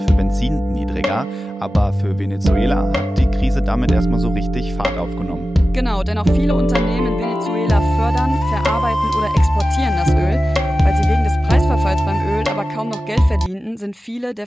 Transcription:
Already playing: synth keys G3 D4 A4 B4 F5 A5
0.08 808-style bass G1, kick
0.56 808-style bass B1
1.04 cross-stick
1.75 808-style bass G2, kick
2.44 808-style bass G1, synth keys G3 D4 A4 B4 E5, kick
2.54 synth keys F5
2.94 808-style bass G2, cross-stick
3.18 808-style bass G1, kick
3.42 808-style bass G1
3.87 808-style bass F1, synth keys F3 D4 G4 A4 F5, kick
4.85 808-style bass A1, cross-stick
5.20 808-style bass F1
5.56 808-style bass F1, kick
6.04 808-style bass F2
6.25 808-style bass F1, synth keys F3 D4 G4 A4 D5, kick
6.50 clean electric guitar B4 D5
6.75 clean electric guitar G4 B4, synth keys A5, cross-stick
6.98 clean electric guitar F4 A4, synth keys C6
7.22 clean electric guitar E4 G4, synth keys F5 B5
7.46 clean electric guitar D4 F4, synth keys A5
7.68 808-style bass D2, synth keys D3 D4 F4 C5 E5, flute A5, kick, closed hi-hat
8.17 closed hi-hat
8.42 flute B5
8.65 flute C6, cross-stick, closed hi-hat
9.13 closed hi-hat
9.37 808-style bass D2, flute A5, kick
9.60 flute G5, closed hi-hat
10.06 808-style bass D2, synth keys D3 D4 F4 C5 E5, kick, closed hi-hat
10.32 flute E5
10.56 808-style bass C2, flute G5, cross-stick, closed hi-hat
10.80 808-style bass D2, kick
11.03 808-style bass D2, closed hi-hat
11.49 808-style bass D2, synth keys D3 D4 F4 C5 E5, flute A5, kick, closed hi-hat
11.98 808-style bass F2, closed hi-hat
12.22 808-style bass D2
12.46 cross-stick, closed hi-hat
12.93 synth keys A5, closed hi-hat
13.17 808-style bass D2, synth keys B5, kick
13.41 synth keys A5, closed hi-hat

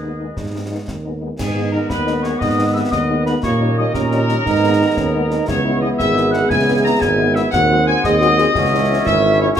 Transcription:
Already playing: tuba D#2, trumpet section G#4, woodwind section B4 D#5
0.02 french horn section G#3 B3 D#4
0.20 french horn section G#3 B3 D#4
0.37 tuba G#2, concert bass drum, snare
0.54 french horn section G#3 B3 D#4
0.71 french horn section G#3 B3 D#4
0.88 tuba D#2, concert bass drum, snare
1.05 french horn section G#3 B3 D#4
1.22 french horn section G#3 B3 D#4
1.38 tuba G#2, trombone section D#3 B3, euphonium D#4, trumpet section G#4, woodwind section B4 D#5, piccolo G#5, concert bass drum, snare, crash
1.56 french horn section G#3 B3 D#4
1.71 french horn section G#3 B3 D#4, trumpet section A#4, piccolo A#5
1.89 tuba D#2, euphonium B3, trumpet section B4, piccolo B5, concert bass drum, snare
2.07 french horn section G#3 B3 D#4, snare
2.22 french horn section G#3 B3 D#4, trumpet section C#5, piccolo C#6, snare
2.39 tuba G#2, trumpet section D#5, piccolo D#6, concert bass drum, snare
2.58 french horn section G#3 B3 D#4
2.73 french horn section G#3 B3 D#4, trumpet section E5, piccolo E6
2.91 tuba D#2, trumpet section D#5, piccolo D#6, concert bass drum, snare
3.10 french horn section G#3 B3 D#4
3.25 french horn section G#3 B3 D#4, trumpet section B4, piccolo B5, snare
3.43 tuba A#2, trombone section D#3 C#4, euphonium A#3, woodwind section G4 D#5, trumpet section C#5, piccolo C#6, concert bass drum, snare
3.61 french horn section G3 C#4 D#4
3.78 french horn section G3 C#4 D#4, trumpet section D#5, piccolo D#6
3.94 tuba A#2, euphonium C#4, trumpet section A#4, piccolo A#5, concert bass drum, snare
4.12 french horn section G3 C#4 D#4, snare
4.29 french horn section G3 C#4 D#4, snare
4.46 tuba G#2, trombone section B3, euphonium D#4, woodwind section G#4, concert bass drum, snare
4.64 french horn section G#3 B3 D#4
4.81 french horn section G#3 B3 D#4
4.97 tuba D#2, euphonium C#4, concert bass drum, snare
5.14 french horn section G#3 B3 D#4, euphonium B3
5.30 french horn section G#3 B3 D#4, euphonium D#4, snare
5.47 tuba C#2, trombone section E3 B3, euphonium E4, woodwind section G#4 E5, trumpet section C#5, piccolo C#6, concert bass drum, snare, crash
5.64 french horn section G#3 B3 E4
5.81 french horn section G#3 B3 E4, trumpet section D#5, piccolo D#6
5.98 tuba G#1, euphonium G#4, trumpet section E5, piccolo E6, concert bass drum, snare
6.15 french horn section G#3 B3 E4, snare
6.31 french horn section G#3 B3 E4, trumpet section F#5, piccolo F#6, snare
6.49 tuba C#2, trumpet section G#5, piccolo G#6, concert bass drum, snare
6.67 french horn section G#3 B3 E4
6.84 french horn section G#3 B3 E4, trumpet section A#5, piccolo A#6
7.01 tuba G#1, trumpet section G#5, piccolo G#6, concert bass drum, snare
7.19 french horn section G#3 B3 E4
7.35 french horn section G#3 B3 E4, trumpet section E5, piccolo E6, snare
7.51 tuba D#2, trombone section F#3 C4, euphonium F#4, woodwind section G#4 F#5, trumpet section F#5, piccolo F#6, concert bass drum, snare
7.71 french horn section G#3 C4 F#4
7.87 french horn section G#3 C4 F#4, trumpet section G#5, piccolo G#6
8.03 tuba D#2, euphonium G#4, trumpet section D#5, piccolo D#6, concert bass drum, snare
8.20 french horn section G#3 C4 F#4, euphonium F#4, snare
8.38 french horn section G#3 C4 F#4, euphonium G#4, snare
8.54 tuba C#2, trombone section E3 C#4, euphonium F#4, woodwind section E5, concert bass drum, snare
8.73 french horn section G#3 C#4 E4
8.90 french horn section G#3 C#4 E4
9.06 tuba G#1, euphonium E4, trumpet section E5, piccolo E6, concert bass drum, snare
9.24 french horn section G#3 C#4 E4
9.40 french horn section G#3 C#4 E4, trumpet section C#5, piccolo C#6
9.56 trombone section A3, euphonium F#4, woodwind section A4 C#5, trumpet section C#5

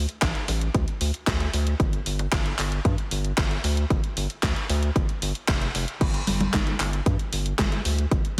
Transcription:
0.09 closed hi-hat
0.22 analog synth bass A1, kick, snare, clap, closed hi-hat
0.35 closed hi-hat
0.48 analog synth bass A1, open hi-hat, high conga
0.61 closed hi-hat
0.75 analog synth bass D2, kick, closed hi-hat
0.88 closed hi-hat
1.01 analog synth bass D2, open hi-hat
1.14 closed hi-hat
1.27 analog synth bass D2, kick, snare, clap, closed hi-hat
1.40 closed hi-hat, high conga
1.53 analog synth bass D2, open hi-hat, high conga
1.67 closed hi-hat
1.80 analog synth bass G1, kick, closed hi-hat
1.93 closed hi-hat
2.06 analog synth bass G1, open hi-hat
2.19 closed hi-hat, high conga
2.32 analog synth bass G1, kick, snare, clap, closed hi-hat
2.46 closed hi-hat
2.59 analog synth bass G1, clap, open hi-hat, high conga
2.72 closed hi-hat
2.85 analog synth bass G2, kick, closed hi-hat
2.98 closed hi-hat
3.11 analog synth bass G1, open hi-hat
3.25 closed hi-hat
3.38 analog synth bass G1, kick, snare, clap, closed hi-hat
3.51 closed hi-hat
3.64 analog synth bass D2, open hi-hat, high conga
3.77 closed hi-hat
3.90 analog synth bass G1, kick, closed hi-hat
4.04 closed hi-hat
4.17 analog synth bass G1, open hi-hat
4.30 closed hi-hat
4.43 analog synth bass D2, kick, snare, clap, closed hi-hat
4.56 closed hi-hat
4.70 analog synth bass D2, open hi-hat, high conga
4.83 closed hi-hat
4.96 analog synth bass G1, kick, closed hi-hat
5.09 closed hi-hat
5.22 analog synth bass G1, open hi-hat
5.35 closed hi-hat
5.48 analog synth bass F1, kick, snare, clap, closed hi-hat
5.62 closed hi-hat, high conga
5.75 analog synth bass F1, open hi-hat, high conga
5.88 closed hi-hat
6.01 analog synth bass G1, kick, closed hi-hat, crash
6.14 closed hi-hat
6.27 analog synth bass G1, open hi-hat, high conga
6.41 closed hi-hat, high conga
6.54 analog synth bass G1, kick, snare, clap, closed hi-hat
6.67 closed hi-hat
6.80 analog synth bass G1, clap, open hi-hat
6.93 closed hi-hat
7.06 analog synth bass G2, kick, closed hi-hat
7.19 closed hi-hat
7.33 analog synth bass G1, open hi-hat
7.46 closed hi-hat
7.59 analog synth bass G1, kick, snare, clap, closed hi-hat
7.72 closed hi-hat
7.85 analog synth bass D2, open hi-hat
7.99 closed hi-hat
8.11 analog synth bass G1, kick, closed hi-hat
8.25 closed hi-hat

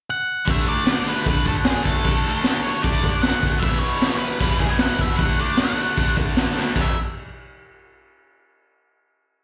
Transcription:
0.10 lead electric guitar F#5
0.46 overdriven electric guitar D3 A3 D4, kick, crash, shaker
0.50 lead electric guitar E5
0.65 overdriven electric guitar D3 A3 D4, lead electric guitar D5, shaker
0.80 shaker
0.86 overdriven electric guitar D3 A3 D4, snare, crash, shaker
1.07 overdriven electric guitar D3 A3 D4, lead electric guitar B4, shaker
1.18 shaker
1.26 overdriven electric guitar D3 A3 D4, kick, crash, shaker
1.38 shaker
1.45 overdriven electric guitar D3 A3 D4, lead electric guitar A4, kick, shaker
1.59 shaker
1.65 overdriven electric guitar D3 A3 D4, lead electric guitar G#4, snare, crash, shaker
1.85 overdriven electric guitar D3 A3 D4, lead electric guitar A4, kick, shaker
1.97 shaker
2.04 overdriven electric guitar D3 A3 D4, kick, crash, shaker
2.24 overdriven electric guitar D3 A3 D4, shaker
2.37 shaker
2.44 overdriven electric guitar D3 A3 D4, snare, crash, shaker
2.62 overdriven electric guitar D3 A3, lead electric guitar C#5, shaker
2.67 overdriven electric guitar D4
2.74 shaker
2.82 overdriven electric guitar D3 A3 D4, lead electric guitar D5, kick, crash, shaker
3.02 overdriven electric guitar D3 A3 D4, kick, shaker
3.12 shaker
3.22 overdriven electric guitar D3 A3, lead electric guitar F#5, snare, crash, shaker
3.26 overdriven electric guitar D4
3.43 overdriven electric guitar D3 A3 D4, kick, shaker
3.54 shaker
3.60 overdriven electric guitar E2 B2, lead electric guitar E5, kick, crash, shaker
3.64 overdriven electric guitar E3
3.79 overdriven electric guitar E2 B2, lead electric guitar C#5, shaker
3.84 overdriven electric guitar E3
3.91 shaker
4.01 overdriven electric guitar E2 B2 E3, snare, crash, shaker
4.18 overdriven electric guitar E2, lead electric guitar B4, shaker
4.22 overdriven electric guitar B2 E3
4.32 shaker
4.40 overdriven electric guitar E2 B2 E3, kick, crash, shaker
4.50 shaker
4.59 overdriven electric guitar E2 B2 E3, lead electric guitar G#4, kick, shaker
4.69 lead electric guitar G#5, shaker
4.79 overdriven electric guitar E2 B2 E3, lead electric guitar F#5, snare, crash, shaker
4.99 overdriven electric guitar E2 B2 E3, lead electric guitar E5, kick, shaker
5.11 shaker
5.17 overdriven electric guitar D3 A3 D4, lead electric guitar F#5, kick, crash, shaker
5.28 shaker
5.37 overdriven electric guitar D3 A3 D4, lead electric guitar D5, shaker
5.47 shaker
5.57 overdriven electric guitar D3 A3 D4, lead electric guitar F#5, snare, crash, shaker
5.67 shaker
5.76 overdriven electric guitar D3 A3 D4, shaker
5.88 shaker
5.96 overdriven electric guitar D3 A3 D4, kick, crash, shaker
6.16 overdriven electric guitar D3 A3 D4, kick, shaker
6.26 shaker
6.35 overdriven electric guitar D3 A3 D4, snare, crash, shaker
6.55 overdriven electric guitar D3 A3 D4, snare, shaker
6.67 shaker
6.75 overdriven electric guitar E2 B2 E3, kick, crash, shaker
6.81 lead electric guitar E5

